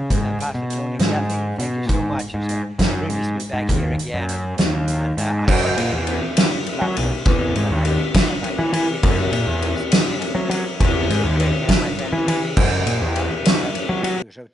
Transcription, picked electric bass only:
0.10 0.36 G#2 medium
0.54 0.94 B2 medium
0.99 1.52 G#2 medium
1.58 1.89 B2 medium
1.89 2.15 G#2 medium
2.34 2.60 G#2 medium
2.79 3.06 F#2 medium
3.09 3.35 G#2 medium
3.53 3.67 G#2 medium
3.69 3.95 D#2 medium
4.14 4.53 F#2 medium
4.59 5.11 D#2 medium
5.17 5.44 G#2 medium
5.48 5.74 F#2 loud
5.77 5.90 A#2 loud
5.93 6.19 E2 medium
6.82 6.95 F#3 medium
6.97 7.10 B1 loud
7.26 7.52 E2 loud
7.56 7.69 G#2 medium
7.70 7.96 D#2 medium
8.59 8.72 E3 loud
8.73 8.86 E3 loud
9.04 9.29 F#2 loud
9.32 9.45 A#2 medium
9.47 9.73 E2 medium
10.35 10.48 F#3 loud
10.50 10.63 F#3 loud
10.80 11.06 E2 loud
11.10 11.23 G#2 medium
11.24 11.50 D#2 medium
12.12 12.26 E3 loud
12.28 12.41 E3 loud
12.57 12.83 F#2 loud
12.86 12.99 A#2 medium
13.02 13.27 E2 medium
13.89 14.02 F#3 loud
14.03 14.16 F#3 loud

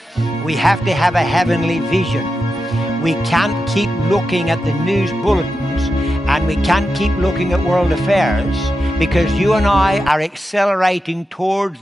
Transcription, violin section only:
0.17 0.48 A#4 soft
0.17 0.48 C#5 soft
0.49 0.80 A#4 soft
0.49 0.81 C#5 soft
0.81 1.13 A#4 soft
0.81 1.13 C#5 soft
1.15 1.44 A#4 soft
1.15 1.44 C#5 soft
1.45 1.77 A#4 soft
1.45 1.76 C#5 soft
1.78 2.09 A#4 soft
1.78 2.09 C#5 soft
2.10 2.40 A#4 soft
2.10 2.39 C#5 soft
2.40 2.72 A#4 soft
2.40 2.72 C#5 soft
2.73 3.04 A#4 soft
2.73 3.04 C#5 soft
3.05 3.35 A#4 soft
3.05 3.36 C#5 soft
3.37 3.67 A#4 soft
3.37 3.67 C#5 soft
3.68 3.99 A#4 soft
3.68 3.99 C#5 soft
4.00 4.30 A#4 soft
4.00 4.30 C#5 soft
4.31 4.62 A#4 soft
4.31 4.62 C#5 soft
4.63 4.94 A#4 soft
4.63 4.94 C#5 soft
4.95 5.27 A#4 soft
4.95 5.27 C#5 soft
5.28 5.58 G#4 soft
5.28 5.58 C#5 soft
5.59 5.91 G#4 soft
5.59 5.90 C#5 soft
5.92 6.22 G#4 soft
5.92 6.22 C#5 soft
6.23 6.54 G#4 soft
6.23 6.54 C#5 soft
6.55 6.86 G#4 soft
6.55 6.86 C#5 soft
6.87 7.18 G#4 soft
6.87 7.18 C#5 soft
7.19 7.50 G#4 soft
7.19 7.51 C#5 soft
7.51 7.82 G#4 soft
7.51 7.82 C#5 soft
7.83 8.15 G#4 soft
7.83 8.15 C#5 soft
8.16 8.47 G#4 soft
8.16 8.47 C#5 soft
8.48 8.79 G#4 soft
8.48 8.78 C#5 soft
8.80 9.10 G#4 soft
8.80 9.10 C#5 soft
9.11 9.42 G#4 soft
9.11 9.42 C#5 soft
9.43 9.73 G#4 soft
9.43 9.74 C#5 soft
9.75 10.06 G#4 soft
9.75 10.06 C#5 soft

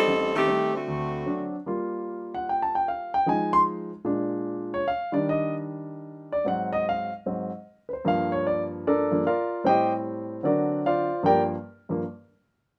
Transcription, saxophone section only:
0.00 0.32 G3 medium
0.00 0.31 C4 medium
0.00 0.32 D#4 medium
0.00 0.32 A4 loud
0.36 0.72 D#3 medium
0.36 0.72 A3 medium
0.36 0.72 C4 medium
0.36 0.72 G4 loud
0.75 1.50 D3 medium
0.75 1.50 A3 medium
0.75 1.50 C4 medium
0.75 1.50 F#4 medium

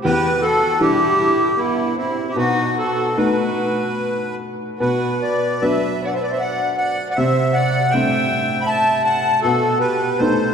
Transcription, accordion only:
0.05 0.44 B4 loud
0.42 0.81 A4 loud
0.81 1.60 G4 medium
1.57 1.96 E4 medium
1.97 2.31 E4 medium
2.30 2.36 G4 medium
2.37 2.78 F#4 medium
2.78 3.18 A4 medium
3.17 4.35 B4 medium
4.80 5.23 B4 medium
5.22 5.63 D5 medium
5.61 6.06 E5 medium
6.06 6.14 F#5 medium
6.14 6.23 E5 medium
6.23 6.32 D5 medium
6.31 6.40 E5 medium
6.40 6.76 F#5 medium
6.78 7.08 F#5 medium
7.10 7.17 F#5 medium
7.16 7.56 E5 loud
7.53 7.94 F#5 loud
7.90 8.63 G5 loud
8.61 8.68 B5 medium
8.67 9.02 A5 loud
9.04 9.40 A5 medium
9.42 9.78 A4 medium
9.80 10.21 B4 medium
10.19 10.54 C5 medium

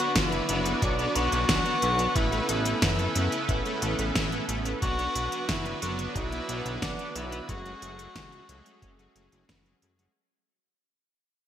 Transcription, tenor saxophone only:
0.00 0.12 F#4 loud
0.16 0.84 E4 medium
0.83 1.17 D4 medium
1.16 2.17 F#4 loud
2.16 2.49 E4 loud
2.49 4.45 E4 medium
4.82 5.51 F#4 loud
5.49 5.82 E4 loud
5.83 5.97 F#4 loud
6.16 6.78 E4 loud
6.83 7.18 D4 medium
7.16 7.51 E4 loud
7.49 9.49 F#4 loud

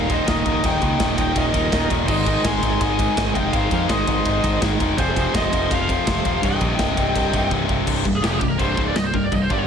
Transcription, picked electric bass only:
0.00 0.19 D#1 medium
0.28 0.41 D#1 medium
0.46 0.59 C#1 medium
0.64 0.77 D#1 loud
0.82 0.95 C#2 medium
1.00 1.13 D#1 medium
1.18 1.31 D#1 medium
1.36 1.50 D#1 loud
1.55 1.68 D#1 medium
1.73 1.86 D#1 medium
1.91 2.09 D#1 medium
2.09 2.36 G#1 loud
2.45 2.58 G#1 medium
2.63 2.76 G#1 medium
2.81 3.08 G#1 loud
3.17 3.31 G#1 medium
3.36 3.49 F1 medium
3.54 3.67 G#1 medium
3.71 3.85 F2 medium
3.90 4.03 G#1 loud
4.08 4.21 G#1 loud
4.26 4.39 G#1 medium
4.44 4.57 G#1 medium
4.62 4.75 G#1 medium
4.81 4.94 E1 medium
4.99 5.25 F1 medium
5.34 5.48 F1 loud
5.53 5.66 F1 loud
5.71 5.98 F1 medium
6.08 6.21 F1 medium
6.25 6.38 D#1 medium
6.43 6.56 C1 medium
6.61 6.74 A#1 medium
6.79 6.92 C1 medium
6.97 7.11 C1 loud
7.16 7.29 C1 loud
7.34 7.47 C1 medium
7.52 7.65 C1 medium
7.69 7.83 C1 medium
7.88 8.04 C1 medium
8.06 8.22 C1 medium
8.23 8.40 F1 medium
8.41 8.58 C1 medium
8.60 8.76 C1 loud
8.78 8.94 C#1 medium
8.96 9.13 C1 medium
9.14 9.31 C1 medium
9.32 9.49 C1 medium
9.51 9.67 G1 medium

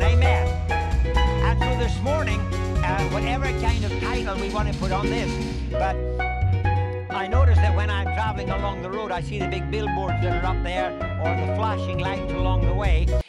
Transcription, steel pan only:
0.02 0.23 B4 medium
0.02 0.23 E5 medium
0.25 0.67 D#5 medium
0.25 0.71 F#5 loud
0.71 1.13 E5 medium
0.71 1.15 G#5 loud
1.16 1.58 G#5 medium
1.16 1.63 B5 loud
1.61 3.17 F#5 medium
1.61 3.17 A#5 loud
5.74 6.21 D#5 medium
6.19 6.62 F#5 medium
6.65 7.12 G#5 loud
7.10 7.34 F#5 medium
7.33 7.55 E5 medium
7.58 8.04 G#5 medium
8.06 8.51 F#5 medium
8.50 8.92 E5 medium
9.41 9.88 F5 medium
9.87 9.97 G#5 medium
10.08 10.29 F5 medium
10.30 10.79 F5 loud
10.77 10.99 D#5 medium
11.01 11.24 E5 medium
11.25 11.46 F#5 medium
11.48 11.69 D#5 medium
11.71 11.78 C#5 medium
11.79 11.86 C#5 soft
11.88 11.93 C#5 medium
11.95 12.01 C#5 soft
12.03 12.09 C#5 soft
12.12 12.16 C#5 soft
12.17 12.24 C#5 soft
12.27 12.32 C#5 soft
12.35 12.39 C#5 soft
12.40 12.46 C#5 soft
12.49 12.54 C#5 medium
13.12 13.21 D#5 medium

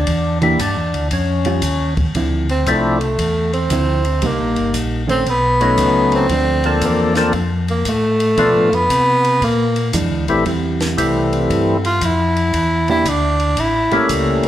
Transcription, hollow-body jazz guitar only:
0.42 0.57 E3 medium
0.42 0.58 A#3 medium
0.42 0.58 D4 medium
0.42 0.58 G4 medium
1.46 1.61 G3 medium
1.46 1.62 C#4 medium
1.46 1.62 F4 medium
2.16 2.46 D3 medium
2.16 2.47 F3 medium
2.16 2.47 C4 soft
2.16 2.47 E4 medium
3.71 4.02 D3 medium
3.71 4.02 F3 soft
3.71 4.03 C4 medium
3.71 4.03 E4 medium
4.22 5.02 G3 medium
4.22 5.03 A#3 medium
4.22 5.03 D#4 medium
5.07 5.24 D#3 medium
5.07 5.24 A3 medium
5.07 5.25 C#4 medium
6.31 6.62 F3 medium
6.31 6.62 A3 soft
6.31 6.62 D4 medium
8.38 8.69 F3 medium
8.38 8.69 A3 medium
8.38 8.70 D4 medium
9.94 10.25 E3 medium
9.94 10.25 G#3 medium
9.94 10.26 D4 medium
10.46 11.91 G3 soft
10.46 11.91 C4 medium
10.46 11.92 E4 medium
12.89 13.04 E3 medium
12.89 13.05 A#3 medium
12.89 13.05 D4 medium
12.89 13.05 G4 medium
13.92 14.08 G3 medium
13.92 14.08 A#3 medium
13.92 14.08 C#4 medium

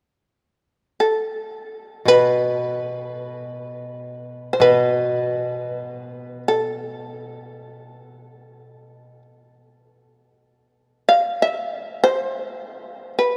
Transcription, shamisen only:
1.00 2.04 A4 soft
2.08 4.50 B4 medium
4.53 4.61 C5 soft
4.62 6.43 B4 medium
6.48 9.22 A4 medium
11.09 11.38 F5 medium
11.42 11.81 E5 medium
11.81 12.00 C5 medium
12.04 13.13 C5 medium
13.19 13.37 B4 medium

